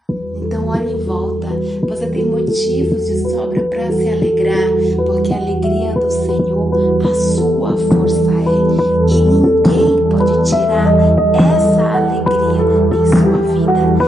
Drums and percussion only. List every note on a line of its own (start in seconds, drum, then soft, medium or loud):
0.09 kick loud
0.74 kick loud
1.83 kick loud
2.48 kick medium
2.92 kick loud
3.57 kick loud
4.22 kick loud
5.31 kick loud
5.96 kick medium
6.39 kick loud
7.05 kick loud
7.70 kick loud
7.92 snare loud
8.78 kick loud
9.44 kick medium
9.65 snare loud
9.87 kick medium
10.52 kick loud
11.18 kick loud
11.39 snare loud
12.26 kick loud
12.91 kick medium
13.13 snare loud
13.35 kick loud
14.00 kick loud